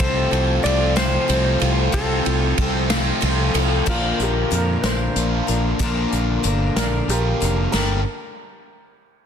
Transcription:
0.00 0.26 C2 loud
0.00 0.31 C3 loud
0.00 0.32 F3 loud
0.00 0.33 A3 loud
0.00 0.32 C4 loud
0.00 0.32 F4 loud
0.00 0.30 A4 loud
0.00 0.66 C5 loud
0.00 kick loud
0.00 ride medium
0.31 0.58 C2 medium
0.31 0.65 A3 medium
0.31 0.63 C4 soft
0.31 0.63 F4 medium
0.31 0.64 A4 medium
0.31 ride medium
0.63 1.17 C2 medium
0.63 0.95 F3 medium
0.63 0.98 A3 medium
0.63 0.96 C4 medium
0.63 0.95 F4 medium
0.63 0.95 A4 medium
0.63 0.97 D5 loud
0.63 ride medium
0.96 1.29 C3 medium
0.96 1.27 F3 medium
0.96 1.28 A3 medium
0.96 1.28 C4 medium
0.96 1.28 F4 medium
0.96 1.28 A4 medium
0.96 1.96 C5 loud
0.96 snare loud
0.96 ride loud
1.28 1.55 C2 loud
1.28 1.61 F3 medium
1.28 1.63 A3 medium
1.28 1.61 C4 medium
1.28 1.60 F4 medium
1.28 1.59 A4 medium
1.28 ride medium
1.60 1.88 C2 loud
1.60 1.92 C4 soft
1.60 1.93 F4 soft
1.60 1.93 A4 medium
1.60 ride medium
1.64 1.94 A3 medium
1.92 2.20 C2 loud
1.92 2.25 C3 medium
1.92 2.25 F3 medium
1.92 2.27 A3 medium
1.92 2.26 C4 medium
1.92 2.25 F4 medium
1.92 3.19 A4 medium
1.92 2.24 A4 loud
1.92 kick medium
1.92 ride loud
2.25 2.52 C2 medium
2.25 2.59 A3 medium
2.25 2.58 C4 soft
2.25 2.58 F4 medium
2.25 2.58 A4 medium
2.25 ride medium
2.58 3.10 C2 medium
2.58 2.90 F3 medium
2.58 2.91 A3 medium
2.58 2.89 C4 medium
2.58 2.89 F4 medium
2.58 2.89 A4 medium
2.58 kick medium
2.58 ride medium
2.90 3.23 C3 medium
2.90 3.20 F3 medium
2.90 3.22 A3 medium
2.90 3.20 C4 medium
2.90 3.21 F4 loud
2.90 3.22 A4 medium
2.90 snare loud
2.90 ride loud
3.21 3.49 C2 medium
3.21 3.54 F3 medium
3.21 3.56 A3 medium
3.21 3.54 C4 medium
3.21 3.54 F4 medium
3.21 3.53 A4 medium
3.21 ride medium
3.54 3.81 C2 medium
3.54 3.86 A3 medium
3.54 3.87 C4 soft
3.54 3.87 F4 medium
3.54 3.87 A4 medium
3.54 ride medium
3.86 4.11 A#1 medium
3.86 4.51 A#2 medium
3.86 4.51 D3 loud
3.86 4.49 F3 medium
3.86 4.51 A#3 loud
3.86 4.51 D4 loud
3.86 4.19 F4 medium
3.86 4.52 A#4 medium
3.86 kick medium
3.86 crash loud
3.90 5.16 F4 medium
4.20 4.43 A#1 medium
4.20 4.52 G4 medium
4.20 closed hi-hat medium
4.51 4.75 F2 medium
4.51 4.83 F3 medium
4.51 4.83 A#3 medium
4.51 4.82 D4 medium
4.51 4.82 A#4 medium
4.51 4.84 A#4 medium
4.51 closed hi-hat medium
4.81 5.08 A#1 medium
4.81 5.49 A#2 medium
4.81 5.49 D3 medium
4.81 5.48 F3 medium
4.81 5.49 A#3 medium
4.81 5.48 D4 medium
4.81 5.47 A#4 medium
4.81 4.85 B4 medium
4.81 snare loud
4.81 closed hi-hat medium
4.85 6.74 C5 medium
5.16 5.40 A#1 loud
5.16 5.79 A#2 medium
5.16 5.79 D3 medium
5.16 5.83 A#3 medium
5.16 5.83 D4 medium
5.16 5.80 F4 medium
5.16 closed hi-hat medium
5.47 5.73 A#1 medium
5.47 5.80 F3 medium
5.47 5.81 A#3 medium
5.47 5.81 D4 medium
5.47 5.80 A#4 medium
5.47 closed hi-hat medium
5.79 6.04 A#1 medium
5.79 6.45 A#2 loud
5.79 6.45 D3 medium
5.79 6.42 F3 loud
5.79 6.43 A#3 loud
5.79 6.44 D4 loud
5.79 6.45 A#4 loud
5.79 kick loud
5.79 closed hi-hat medium
5.84 7.10 F4 loud
6.12 6.37 A#1 medium
6.12 closed hi-hat medium
6.43 6.69 G1 medium
6.43 6.76 F3 medium
6.43 6.76 A#3 medium
6.43 6.76 D4 medium
6.43 6.76 A#4 medium
6.43 closed hi-hat medium
6.76 7.01 A#1 loud
6.76 7.42 A#2 medium
6.76 7.42 D3 medium
6.76 7.42 F3 medium
6.76 7.41 A#3 medium
6.76 7.41 D4 medium
6.76 7.39 A#4 medium
6.76 7.09 A#4 medium
6.76 snare loud
6.76 closed hi-hat medium
7.08 7.33 A#1 loud
7.08 7.72 A#2 medium
7.08 7.73 D3 medium
7.08 7.73 A#3 medium
7.08 7.73 D4 medium
7.08 7.74 F4 medium
7.08 7.55 G4 medium
7.08 7.57 A#4 medium
7.08 closed hi-hat medium
7.40 7.66 F1 loud
7.40 7.73 F3 medium
7.40 7.73 A#3 medium
7.40 7.73 D4 medium
7.40 7.73 A#4 medium
7.40 closed hi-hat medium
7.72 8.04 G1 medium
7.72 7.99 G2 medium
7.72 7.99 D3 medium
7.72 8.00 G3 loud
7.72 8.00 A#3 medium
7.72 8.00 D4 loud
7.72 8.03 A#4 medium
7.72 8.00 A#4 loud
7.72 snare medium
7.72 splash medium
7.77 8.01 G4 medium

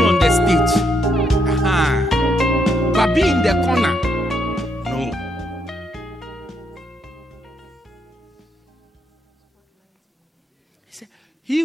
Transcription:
0.00 0.11 F2 medium
0.00 0.21 C#5 medium
0.21 0.69 A#1 medium
0.21 0.82 D#4 medium
0.21 0.43 F4 medium
0.21 0.82 G4 medium
0.21 0.82 G#4 medium
0.21 1.27 F5 medium
0.21 kick medium
0.21 closed hi-hat medium
0.48 0.91 D#4 medium
0.48 closed hi-hat medium
0.75 1.23 A#1 medium
0.75 snare loud
0.75 closed hi-hat medium
1.03 1.25 C4 medium
1.03 1.85 D#4 medium
1.03 1.85 G4 medium
1.03 1.85 G#4 medium
1.03 closed hi-hat medium
1.30 2.02 C2 medium
1.30 1.73 D#4 medium
1.30 kick medium
1.30 snare soft
1.30 closed hi-hat medium
1.57 2.09 G5 medium
1.57 closed hi-hat medium
1.84 2.06 G4 medium
1.84 snare soft
1.84 closed hi-hat medium
2.11 2.60 A#1 medium
2.11 2.33 C4 medium
2.11 2.55 C#4 medium
2.11 2.33 C#4 medium
2.11 2.33 D#4 medium
2.11 2.34 G#4 medium
2.11 2.41 A#4 medium
2.11 kick medium
2.11 closed hi-hat medium
2.38 3.01 C4 medium
2.38 3.01 C#4 medium
2.38 3.01 D#4 medium
2.38 3.01 G4 medium
2.38 2.95 C5 medium
2.38 closed hi-hat medium
2.66 3.15 A#1 medium
2.66 3.09 F4 medium
2.66 snare loud
2.66 closed hi-hat medium
2.94 3.23 D#5 medium
2.94 closed hi-hat medium
3.21 3.93 F2 medium
3.21 3.42 C4 medium
3.21 3.42 C#4 medium
3.21 3.43 D#4 medium
3.21 3.42 D#4 medium
3.21 3.42 G#4 medium
3.21 3.73 F5 medium
3.21 kick medium
3.21 closed hi-hat medium
3.48 3.89 C4 medium
3.48 3.89 C#4 medium
3.48 3.90 D#4 medium
3.48 3.91 F4 medium
3.48 3.90 F4 medium
3.48 kick medium
3.48 snare soft
3.48 closed hi-hat medium
3.76 4.04 C#5 medium
3.76 closed hi-hat medium
4.03 4.51 A#1 medium
4.03 4.64 A#3 medium
4.03 4.65 C#4 medium
4.03 4.65 D#4 medium
4.03 4.25 F4 medium
4.03 4.65 G#4 medium
4.03 4.30 C5 medium
4.03 kick medium
4.03 closed hi-hat medium
4.30 4.74 D#4 medium
4.30 4.82 C#5 medium
4.30 snare soft
4.30 closed hi-hat medium
4.57 5.06 A#1 medium
4.57 snare loud
4.57 closed hi-hat medium
4.85 5.07 A#3 medium
4.85 5.67 C4 medium
4.85 5.67 C#4 medium
4.85 5.67 D#4 medium
4.85 5.67 G#4 medium
4.85 5.13 F5 medium
4.85 closed hi-hat medium
5.12 5.84 F2 medium
5.12 5.56 D#4 medium
5.12 5.69 G5 medium
5.12 kick medium
5.12 closed hi-hat medium
5.39 kick medium
5.39 snare soft
5.39 closed hi-hat medium
5.67 5.89 F4 medium
5.67 5.94 D#5 medium
5.67 closed hi-hat medium
5.94 6.43 A#1 loud
5.94 6.15 G#3 medium
5.94 6.15 D#4 medium
5.94 6.37 D#4 medium
5.94 6.15 G4 medium
5.94 6.20 G#4 medium
5.94 kick medium
5.94 closed hi-hat medium
6.22 6.83 G#3 medium
6.22 6.83 D#4 medium
6.22 6.83 G4 medium
6.22 6.78 A#4 medium
6.22 closed hi-hat medium
6.49 6.97 A#1 medium
6.49 6.92 F4 medium
6.49 snare loud
6.49 closed hi-hat medium
6.76 7.02 C5 medium
6.76 closed hi-hat medium
7.03 7.76 C2 medium
7.03 7.23 G#3 medium
7.03 7.25 D#4 medium
7.03 7.24 D#4 medium
7.03 7.24 G4 medium
7.03 7.46 C5 medium
7.03 kick medium
7.03 closed hi-hat medium
7.30 7.71 G#3 medium
7.30 7.71 D#4 medium
7.30 7.73 F4 medium
7.30 7.72 G4 medium
7.30 kick medium
7.30 closed hi-hat medium
7.45 7.58 A#4 medium
7.58 7.85 A#4 medium
7.58 closed hi-hat medium
7.84 8.33 A#1 loud
7.84 8.46 G#3 medium
7.84 8.46 D#4 medium
7.84 8.07 F4 medium
7.84 8.46 G#4 medium
7.84 9.18 G#4 medium
7.84 kick medium
7.84 closed hi-hat medium
8.12 8.55 D#4 medium
8.12 closed hi-hat medium
8.39 8.88 A#1 medium
8.39 snare loud
8.39 closed hi-hat medium
8.67 9.48 G#3 medium
8.67 8.88 C4 medium
8.67 9.48 D#4 medium
8.67 9.49 G5 medium
8.67 closed hi-hat medium
8.94 9.66 C2 medium
8.94 9.37 D#4 medium
8.94 kick medium
8.94 closed hi-hat medium
9.23 closed hi-hat soft
9.50 9.71 G4 medium
9.50 closed hi-hat soft

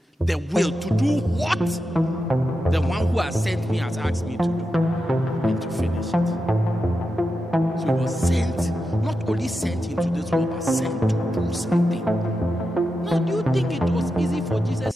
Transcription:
0.21 0.37 F2 medium
0.56 0.72 F3 medium
0.91 1.15 A2 medium
1.26 1.42 F2 medium
1.60 1.77 F3 medium
1.96 2.12 E3 medium
2.30 2.46 C3 medium
2.65 2.89 F2 medium
3.00 3.16 F2 medium
3.35 3.59 A2 medium
3.69 3.79 A2 medium
4.04 4.21 F2 medium
4.39 4.56 F3 medium
4.74 4.90 E3 loud
5.09 5.25 C3 medium
5.44 5.54 A2 loud
5.79 5.95 F2 medium
6.14 6.30 F3 medium
6.48 6.73 A2 medium
6.84 7.00 F2 medium
7.18 7.35 F3 medium
7.53 7.69 E3 loud
7.88 8.04 C3 loud
8.23 8.47 F2 loud
8.58 8.74 F2 medium
8.93 9.17 A2 medium
9.28 9.38 A2 medium
9.62 9.79 F2 medium
9.97 10.14 F3 medium
10.32 10.48 E3 loud
10.67 10.83 C3 medium
11.02 11.12 A2 loud
11.37 11.53 F2 medium
11.72 11.88 F3 loud
12.07 12.31 A2 medium
12.42 12.58 F2 medium
12.76 12.93 F3 medium
13.11 13.28 E3 medium
13.46 13.63 C3 medium
13.81 14.05 F2 loud
14.16 14.32 F2 medium
14.51 14.75 A2 medium
14.86 14.91 A2 medium

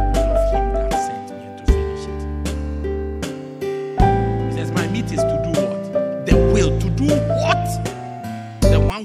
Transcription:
0.00 0.87 G1 medium
0.00 1.64 G2 medium
0.00 1.29 D4 soft
0.00 0.52 G4 medium
0.00 0.13 G5 medium
0.14 0.90 B3 soft
0.14 0.33 E5 medium
0.14 snare medium
0.14 ride soft
0.31 0.35 D#5 medium
0.35 0.52 E5 medium
0.52 1.68 G4 medium
0.52 0.71 G5 medium
0.74 0.91 E5 medium
0.91 1.64 B3 medium
0.91 1.67 G5 medium
0.91 snare medium
0.91 ride soft
1.30 1.64 D4 medium
1.68 3.19 D2 medium
1.68 4.00 D3 medium
1.68 2.07 G4 medium
1.68 kick medium
1.68 ride soft
2.08 2.84 G4 medium
2.45 3.22 C4 medium
2.45 snare medium
2.45 ride soft
2.84 3.60 G4 medium
3.22 4.01 C4 medium
3.22 snare medium
3.22 ride soft
3.61 3.96 G4 medium
3.61 ride soft
3.98 5.50 A1 medium
3.98 6.30 A2 medium
3.98 6.27 E3 medium
3.98 4.77 G3 medium
3.98 4.02 F#5 medium
3.98 kick medium
3.98 ride soft
4.02 4.39 C4 medium
4.02 5.15 G4 medium
4.02 5.13 G5 medium
4.39 5.92 C4 soft
4.76 5.53 G3 soft
4.76 snare medium
4.76 ride soft
5.16 6.27 G4 medium
5.16 5.54 E5 medium
5.54 6.32 G3 medium
5.54 5.93 D5 medium
5.54 snare medium
5.54 ride soft
5.93 6.27 C4 medium
5.93 6.31 D5 medium
6.31 7.82 A1 loud
6.31 7.85 A2 medium
6.31 7.47 F4 medium
6.31 6.68 G4 medium
6.31 6.70 C5 medium
6.31 kick medium
6.31 ride soft
7.08 8.59 A3 soft
7.08 7.28 D5 medium
7.08 snare medium
7.08 ride soft
7.30 7.43 E5 medium
7.45 8.59 F4 medium
7.45 7.49 E5 soft
7.49 8.60 F5 medium
7.85 8.23 B2 medium
7.85 snare medium
7.85 ride soft
8.23 8.62 A2 medium
8.23 ride soft
8.62 8.90 G1 medium
8.62 8.90 G2 medium
8.62 8.90 D3 medium
8.62 8.90 B3 medium
8.62 8.90 D4 medium
8.62 8.90 G4 medium
8.62 8.90 D5 medium
8.62 kick medium
8.62 ride soft
8.62 tambourine medium

